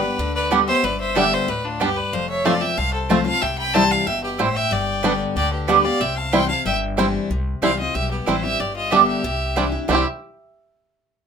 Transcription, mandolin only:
0.50 0.60 B3 medium
0.50 0.60 G4 loud
0.50 0.60 D5 medium
0.50 0.60 G5 loud
1.15 1.25 B3 loud
1.15 1.25 G4 medium
1.15 1.25 D5 loud
1.15 1.25 G5 loud
1.80 1.89 B3 medium
1.80 1.90 G4 loud
1.80 1.90 D5 loud
1.80 1.90 G5 loud
2.44 2.54 C4 medium
2.44 2.54 F4 medium
2.44 2.54 C5 loud
2.44 2.55 A5 loud
3.09 3.19 C4 medium
3.09 3.19 F4 medium
3.09 3.19 C5 loud
3.09 3.19 A5 loud
3.74 3.84 C4 loud
3.74 3.84 E4 loud
3.74 3.84 C5 medium
3.74 3.84 G5 loud
4.38 4.48 C4 medium
4.38 4.48 E4 loud
4.38 4.48 C5 loud
4.38 4.48 G5 loud
5.03 5.12 B3 loud
5.03 5.13 G4 medium
5.03 5.13 D5 medium
5.03 5.13 G5 loud
5.67 5.77 B3 medium
5.67 5.77 G4 medium
5.67 5.77 D5 loud
5.67 5.78 G5 medium
6.32 6.42 C4 loud
6.32 6.42 E4 loud
6.32 6.42 C5 loud
6.32 6.42 G5 medium
6.97 7.06 C4 medium
6.97 7.07 E4 medium
6.97 7.07 C5 medium
6.97 7.07 G5 loud
7.62 7.71 C4 medium
7.62 7.71 E4 loud
7.62 7.71 C5 medium
7.62 7.72 G5 medium
8.26 8.36 C4 medium
8.26 8.36 E4 loud
8.26 8.36 C5 medium
8.26 8.36 G5 medium
8.91 9.00 B3 medium
8.91 9.00 G4 loud
8.91 9.01 D5 loud
8.91 9.01 G5 loud
9.56 9.65 C4 medium
9.56 9.65 E4 medium
9.56 9.65 D5 loud
9.56 9.65 G5 loud
9.88 10.01 C4 medium
9.88 10.02 E4 medium
9.88 10.02 D5 medium
9.88 10.02 G5 loud

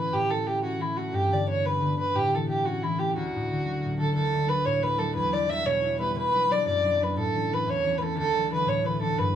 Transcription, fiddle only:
0.00 0.15 B4 medium
0.13 0.32 G4 medium
0.30 0.48 A4 medium
0.47 0.63 G4 medium
0.63 0.82 F#4 medium
0.81 0.98 E4 medium
0.97 1.16 F#4 medium
1.14 1.35 G4 medium
1.33 1.48 D5 medium
1.49 1.67 C#5 medium
1.65 1.99 B4 medium
1.99 2.17 B4 medium
2.15 2.36 G4 medium
2.35 2.48 A4 medium
2.49 2.66 G4 medium
2.65 2.85 F#4 medium
2.83 3.01 E4 medium
2.99 3.15 G4 medium
3.15 3.95 F#4 medium
4.00 4.14 A4 medium
4.15 4.50 A4 medium
4.49 4.67 B4 medium
4.66 4.84 C#5 medium
4.83 5.00 B4 medium
4.98 5.14 A4 medium
5.15 5.34 B4 medium
5.33 5.51 D5 medium
5.50 5.67 E5 loud
5.66 5.99 C#5 medium
6.00 6.15 B4 medium
6.17 6.53 B4 loud
6.52 6.66 D5 medium
6.67 7.05 D5 medium
7.03 7.18 B4 medium
7.18 7.55 A4 medium
7.53 7.71 B4 medium
7.69 7.99 C#5 medium
7.98 8.04 B4 soft
8.02 8.17 A4 medium
8.18 8.49 A4 medium
8.53 8.70 B4 medium
8.68 8.87 C#5 medium
8.86 9.01 B4 medium
9.02 9.20 A4 medium
9.18 9.35 B4 medium

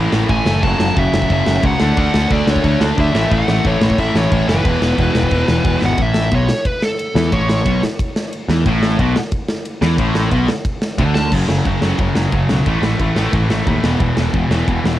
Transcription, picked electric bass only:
0.13 0.23 A1 medium
0.29 0.40 A1 medium
0.45 0.63 F#1 medium
0.63 0.73 F#1 loud
0.80 0.90 F#1 medium
0.97 1.07 F#1 medium
1.14 1.24 F#1 loud
1.30 1.40 F#1 medium
1.47 1.57 F#1 medium
1.63 1.74 C#2 medium
1.81 1.91 D2 medium
1.97 2.08 D2 loud
2.15 2.25 D2 loud
2.31 2.41 D2 medium
2.47 2.58 D2 medium
2.64 2.74 D2 loud
2.81 2.91 D2 loud
2.98 3.08 D2 loud
3.14 3.25 A1 medium
3.31 3.42 A1 loud
3.48 3.58 A1 loud
3.65 3.75 A1 medium
3.81 3.92 A1 medium
3.98 4.09 A1 loud
4.15 4.26 A1 loud
4.32 4.42 A1 loud
4.48 4.59 F#1 medium
4.65 4.75 E1 loud
4.82 4.92 E1 medium
4.98 5.09 E1 medium
5.15 5.26 E1 medium
5.31 5.42 E1 medium
5.49 5.59 E1 loud
5.64 5.75 E1 medium
5.82 5.93 G#1 medium
5.98 6.29 A1 loud
6.32 6.48 B1 medium
7.15 7.31 E2 medium
7.32 7.63 A1 loud
7.65 7.81 B1 medium
8.48 8.64 E2 medium
8.66 8.97 A1 loud
8.99 9.14 B1 loud
9.82 9.98 E2 medium
9.98 10.30 A1 loud
10.32 10.48 B1 loud
10.98 11.30 D2 loud
11.32 11.43 F#1 medium
11.48 11.59 F#1 medium
11.66 11.76 F#1 medium
11.82 11.93 F#1 medium
11.99 12.10 F#1 medium
12.15 12.26 F#1 medium
12.33 12.43 F#1 medium
12.49 12.60 B1 medium
12.66 12.77 A1 medium
12.82 12.93 A1 medium
12.99 13.10 A1 medium
13.16 13.27 A1 medium
13.33 13.44 A1 medium
13.50 13.61 A1 medium
13.67 13.77 D#2 medium
13.84 13.94 E1 medium
14.00 14.11 E1 loud
14.17 14.28 E1 medium
14.33 14.44 E1 medium
14.51 14.62 E1 medium
14.68 14.78 E1 medium
14.84 14.95 E1 medium

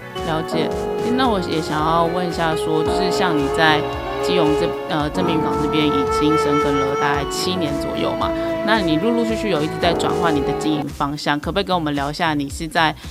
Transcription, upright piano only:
0.00 0.52 A2 soft
0.00 0.54 E3 soft
0.00 0.51 B3 soft
0.00 0.54 C#4 soft
0.00 0.55 F#4 soft
0.51 2.86 G#2 medium
0.51 2.86 D#3 soft
0.51 2.87 F#3 medium
0.51 2.86 A#3 soft
0.51 2.86 B3 soft
2.85 5.19 C#2 medium
2.85 5.16 C#3 soft
2.85 5.20 B3 soft
2.85 5.20 D4 soft
2.85 5.20 F4 medium
5.15 9.84 F#2 medium
5.15 9.85 C#3 medium
5.20 9.86 A3 medium
5.20 9.88 E4 medium
5.25 9.89 A4 medium
9.82 10.82 D#2 soft
9.82 10.82 D#3 soft
9.88 10.82 A3 soft
9.88 10.82 C#4 soft
9.93 10.82 F#4 medium

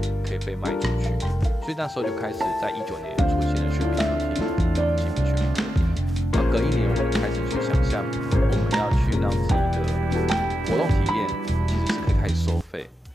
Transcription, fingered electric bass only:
0.00 0.68 G1 medium
0.83 1.17 A#1 medium
1.23 1.42 F1 medium
3.19 4.33 D2 loud
4.39 muted fingered electric bass stroke soft
4.59 5.09 E2 medium
5.17 5.51 C2 medium
5.77 5.92 E2 medium
5.96 6.30 F1 medium
6.35 7.49 A#1 medium
7.54 muted fingered electric bass stroke medium
7.74 7.90 C2 medium
8.16 muted fingered electric bass stroke soft
8.33 8.67 G#1 medium
8.92 9.08 C2 medium
9.12 9.46 F1 medium
9.50 10.65 E1 loud
10.70 muted fingered electric bass stroke medium
10.90 11.06 G1 medium
11.32 muted fingered electric bass stroke soft
11.49 11.83 E1 medium
12.08 12.24 G1 medium
12.28 12.61 E2 medium

